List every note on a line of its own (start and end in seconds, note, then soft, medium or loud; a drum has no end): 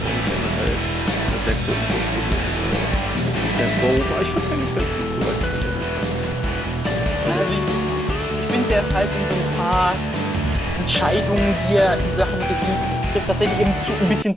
0.03 0.25 A1 loud
0.03 0.24 A2 loud
0.03 0.24 E3 loud
0.03 0.25 A3 loud
0.03 crash medium
0.25 0.65 E1 medium
0.25 0.64 E2 medium
0.25 0.64 B2 loud
0.25 0.65 E3 loud
0.25 snare loud
0.25 crash medium
0.48 crash medium
0.65 1.06 E1 medium
0.65 1.07 E2 loud
0.65 1.06 B2 loud
0.65 1.05 E3 loud
0.65 kick loud
0.65 crash medium
0.87 crash medium
1.06 1.27 A1 medium
1.06 1.28 A2 loud
1.06 1.28 E3 medium
1.06 1.28 A3 loud
1.06 snare loud
1.06 crash medium
1.27 1.48 G1 loud
1.27 1.47 G2 medium
1.27 1.47 D3 loud
1.27 1.49 G3 loud
1.27 kick loud
1.27 crash medium
1.47 1.69 E1 medium
1.47 1.65 E2 medium
1.47 1.65 B2 medium
1.47 kick medium
1.47 crash medium
1.68 1.89 A1 loud
1.68 1.88 A2 loud
1.68 1.89 E3 loud
1.68 1.89 A3 loud
1.68 crash medium
1.89 2.29 A1 loud
1.89 2.31 A2 medium
1.89 2.31 E3 loud
1.89 2.31 A3 loud
1.89 snare loud
1.89 crash medium
2.12 crash medium
2.31 2.70 E1 loud
2.31 2.73 E2 loud
2.31 2.71 B2 loud
2.31 2.71 E3 loud
2.31 kick loud
2.31 crash medium
2.52 crash medium
2.71 2.92 A1 medium
2.71 2.92 A2 medium
2.71 2.92 E3 loud
2.71 2.93 A3 loud
2.71 snare loud
2.71 crash medium
2.91 3.12 G1 medium
2.91 3.13 G2 loud
2.91 3.13 D3 loud
2.91 3.13 G3 loud
2.91 kick loud
2.91 crash medium
3.14 3.34 E1 medium
3.14 3.31 E2 medium
3.14 3.31 B2 medium
3.14 snare medium
3.25 snare medium
3.34 3.55 A1 medium
3.34 3.53 A2 loud
3.34 3.53 E3 loud
3.34 3.54 A3 medium
3.34 snare medium
3.45 snare medium
3.54 3.95 A1 loud
3.54 3.96 A2 medium
3.54 3.95 E3 loud
3.54 3.96 A3 medium
3.54 snare medium
3.59 3.77 E5 loud
3.66 snare medium
3.77 3.97 E5 loud
3.77 snare loud
3.88 snare loud
3.96 4.12 E1 medium
3.96 4.16 E2 medium
3.96 4.15 B2 medium
3.96 4.16 E3 medium
3.96 kick loud
3.96 open hi-hat medium
4.01 4.18 E3 medium
4.01 4.80 G4 medium
4.16 4.32 E1 medium
4.16 4.36 E2 medium
4.16 4.35 B2 medium
4.16 4.37 E3 medium
4.16 open hi-hat medium
4.36 4.67 E1 medium
4.36 4.55 E2 medium
4.36 4.55 B2 medium
4.36 4.55 E3 medium
4.36 snare loud
4.36 open hi-hat medium
4.56 4.77 E2 medium
4.56 4.78 B2 medium
4.56 4.78 E3 medium
4.56 open hi-hat medium
4.60 4.78 E2 medium
4.60 4.78 B2 medium
4.78 4.95 E1 medium
4.78 4.97 E2 medium
4.78 4.98 B2 medium
4.78 4.98 E3 medium
4.78 5.37 A4 medium
4.78 kick medium
4.78 open hi-hat medium
4.98 5.14 E1 medium
4.98 5.19 E2 medium
4.98 5.19 B2 loud
4.98 5.20 E3 loud
4.98 open hi-hat medium
5.20 5.36 A1 medium
5.20 5.39 E2 medium
5.20 5.39 B2 medium
5.20 5.40 E3 medium
5.20 snare loud
5.20 open hi-hat medium
5.40 5.56 E1 medium
5.40 5.60 E2 medium
5.40 5.60 B2 medium
5.40 5.61 E3 medium
5.40 6.62 B4 loud
5.40 kick medium
5.40 open hi-hat medium
5.52 snare soft
5.61 5.77 E1 medium
5.61 5.81 E2 medium
5.61 5.82 B2 medium
5.61 5.83 E3 loud
5.61 kick loud
5.61 open hi-hat medium
5.81 5.97 E1 medium
5.81 6.01 E2 medium
5.81 6.02 B2 medium
5.81 6.02 E3 medium
5.81 open hi-hat medium
6.01 6.32 E1 medium
6.01 6.22 E2 medium
6.01 6.23 B2 medium
6.01 6.24 E3 medium
6.01 snare loud
6.01 open hi-hat medium
6.24 6.42 E2 medium
6.24 6.42 B2 medium
6.24 6.43 E3 loud
6.24 open hi-hat soft
6.43 6.59 E1 medium
6.43 6.62 E2 medium
6.43 6.63 B2 medium
6.43 6.64 E3 medium
6.43 kick medium
6.43 open hi-hat medium
6.64 6.80 E1 medium
6.64 6.83 E2 medium
6.64 6.84 B2 medium
6.64 6.84 E3 loud
6.64 open hi-hat medium
6.84 7.01 A1 medium
6.84 7.04 E2 medium
6.84 7.04 B2 medium
6.84 7.04 E3 medium
6.84 7.29 D5 medium
6.84 snare loud
6.84 open hi-hat medium
7.04 7.21 D2 medium
7.04 7.23 D3 medium
7.04 7.24 A3 medium
7.04 7.24 D4 medium
7.04 kick loud
7.04 open hi-hat medium
7.24 7.41 D2 medium
7.24 7.42 D3 medium
7.24 7.42 A3 loud
7.24 7.43 D4 loud
7.24 8.10 F#4 medium
7.24 open hi-hat medium
7.42 7.63 D3 medium
7.42 7.64 A3 medium
7.42 7.64 D4 medium
7.48 7.63 D2 medium
7.48 7.66 D3 medium
7.48 7.66 A3 medium
7.48 open hi-hat medium
7.63 7.84 D3 medium
7.63 7.85 A3 medium
7.63 7.86 D4 medium
7.68 7.99 D2 medium
7.68 7.87 D3 medium
7.68 7.87 A3 medium
7.68 snare loud
7.68 open hi-hat medium
7.85 8.06 D3 medium
7.85 8.06 A3 medium
7.85 8.07 D4 medium
7.89 8.07 D3 medium
7.89 open hi-hat medium
7.98 snare soft
8.07 8.24 D2 medium
8.07 8.27 D3 medium
8.07 8.28 A3 medium
8.07 8.29 D4 medium
8.07 8.72 A4 medium
8.07 kick medium
8.07 open hi-hat medium
8.29 8.45 D2 medium
8.29 8.48 D3 medium
8.29 8.49 A3 loud
8.29 8.49 D4 loud
8.29 open hi-hat medium
8.49 8.65 G2 medium
8.49 8.68 D3 medium
8.49 8.69 A3 medium
8.49 8.69 D4 medium
8.49 snare loud
8.49 open hi-hat medium
8.70 8.86 D2 medium
8.70 8.88 D3 medium
8.70 8.88 A3 medium
8.70 8.88 D4 medium
8.70 9.91 B4 medium
8.70 kick medium
8.70 open hi-hat medium
8.89 9.06 D2 medium
8.89 9.10 D3 medium
8.89 9.11 A3 loud
8.89 9.11 D4 loud
8.89 kick loud
8.89 open hi-hat medium
9.11 9.26 D2 medium
9.11 9.30 D3 medium
9.11 9.30 A3 medium
9.11 9.31 D4 medium
9.11 open hi-hat soft
9.30 9.62 D2 medium
9.30 9.53 D3 medium
9.30 9.53 A3 medium
9.30 9.52 D4 loud
9.30 snare loud
9.30 open hi-hat medium
9.53 9.72 D3 medium
9.53 9.72 A3 loud
9.53 9.73 D4 loud
9.53 open hi-hat medium
9.63 snare soft
9.72 9.88 D2 medium
9.72 9.94 D3 medium
9.72 9.94 A3 medium
9.72 9.94 D4 medium
9.72 kick medium
9.72 open hi-hat medium
9.93 10.09 D2 medium
9.93 10.14 D3 medium
9.93 10.14 A3 loud
9.93 10.15 D4 loud
9.93 open hi-hat medium
10.14 10.30 G2 medium
10.14 10.35 D3 medium
10.14 10.35 A3 medium
10.14 10.36 D4 medium
10.14 snare medium
10.34 10.51 D2 medium
10.34 10.55 D3 medium
10.34 10.56 A3 medium
10.34 10.56 D4 medium
10.34 mid tom medium
10.45 floor tom medium
10.55 10.71 E1 medium
10.55 10.76 E2 loud
10.55 10.76 B2 medium
10.55 10.77 E3 loud
10.55 kick loud
10.55 open hi-hat medium
10.76 10.92 E1 medium
10.76 10.97 E2 medium
10.76 10.97 B2 medium
10.76 10.98 E3 medium
10.76 open hi-hat medium
10.96 11.28 E1 medium
10.96 11.17 E2 medium
10.96 11.17 B2 medium
10.96 11.18 E3 medium
10.96 11.14 D5 medium
10.96 snare loud
10.96 open hi-hat medium
11.15 11.36 E2 medium
11.15 11.36 B2 medium
11.15 11.37 E3 loud
11.15 11.36 D5 medium
11.15 open hi-hat medium
11.36 11.53 E1 medium
11.36 11.57 E2 medium
11.36 11.57 B2 medium
11.36 11.57 E3 medium
11.36 11.55 E5 medium
11.36 kick medium
11.36 open hi-hat medium
11.57 11.73 E1 medium
11.57 11.77 E2 medium
11.57 11.78 B2 medium
11.57 11.78 E3 medium
11.57 11.79 E5 medium
11.57 open hi-hat medium
11.78 11.95 A1 medium
11.78 11.99 E2 medium
11.78 12.00 B2 medium
11.78 12.00 E3 medium
11.78 12.18 B4 medium
11.78 snare loud
11.78 open hi-hat medium
11.99 12.15 E1 medium
11.99 12.19 E2 medium
11.99 12.20 B2 medium
11.99 12.21 E3 medium
11.99 kick medium
11.99 open hi-hat medium
12.19 12.36 E1 loud
12.19 12.42 E2 medium
12.19 12.42 B2 medium
12.19 12.43 E3 loud
12.19 12.41 B4 medium
12.19 kick loud
12.19 open hi-hat medium
12.41 12.57 E1 medium
12.41 12.62 E2 medium
12.41 12.63 B2 medium
12.41 12.64 E3 medium
12.41 13.21 G5 loud
12.41 open hi-hat medium
12.62 12.94 E1 medium
12.62 12.84 E2 medium
12.62 12.84 B2 medium
12.62 12.85 E3 medium
12.62 snare loud
12.62 open hi-hat medium
12.83 13.04 E2 medium
12.83 13.04 B2 medium
12.83 13.04 E3 loud
12.83 open hi-hat medium
13.04 13.19 E1 medium
13.04 13.23 E2 medium
13.04 13.24 B2 medium
13.04 13.24 E3 medium
13.04 kick medium
13.04 open hi-hat medium
13.24 13.40 E1 medium
13.24 13.45 E2 medium
13.24 13.46 B2 loud
13.24 13.46 E3 loud
13.24 open hi-hat medium
13.46 13.61 A1 medium
13.46 13.65 E2 medium
13.46 13.66 B2 medium
13.46 13.66 E3 loud
13.46 13.89 F#5 medium
13.46 snare loud
13.46 open hi-hat medium
13.66 13.81 D2 medium
13.66 13.86 D3 medium
13.66 13.87 A3 medium
13.66 13.87 D4 loud
13.66 kick loud
13.66 open hi-hat medium
13.78 snare soft
13.87 14.02 D2 medium
13.87 14.07 D3 medium
13.87 14.07 A3 loud
13.87 14.09 D4 loud
13.87 14.22 A4 medium
13.87 open hi-hat medium
14.07 14.22 D2 medium
14.07 14.22 D3 medium
14.07 14.22 A3 medium
14.07 14.22 D4 medium
14.07 open hi-hat medium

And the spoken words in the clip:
und generell eine sehr komische Stimmung äh, hervorrufen. Aber ich fand eigentlich ganz gut, soweit ich mich erinnern kann. Also, also ich, ich, ich finde, der ist halt in so ein paar Entscheidungen, die er in Sachen Regie trifft, tatsächlich eben zu, ein bisschen